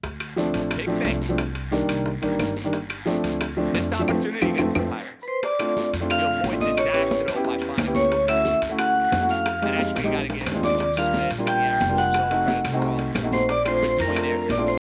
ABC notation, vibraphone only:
X:1
M:4/4
L:1/16
Q:1/4=178
K:Fmix
V:1 name="Vibraphone"
z16 | z16 | z16 | z12 z3/2 _c/2 =c2 |
d6 z2 f4 z2 e2 | ^c6 z8 c2- | ^c2 =e4 z2 ^f6 =f2- | f6 z8 d2- |
d2 f4 z2 g6 _g2- | _g6 z8 c2 | d2 c4 B2 B4 d2 c2 |]